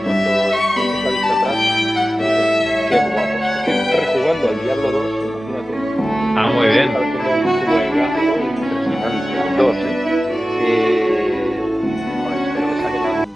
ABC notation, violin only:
X:1
M:6/8
L:1/8
Q:3/8=82
K:D
V:1 name="Violin"
e2 c' b2 a | g2 f e3 | f e f g e d | c3 z3 |
A,2 C D2 E | F E D E B, C | f3 e3 | d3 c2 z |
f3 a3 |]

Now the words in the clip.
cuanto echas la vista atrás dices, qué guapos. Estoy rejugando al Diablo 2, imagínate. Ah, muy bien. pareciendo un juegazo impresionante, al 2, ¿eh? Eh, Joder, espero que saquen algún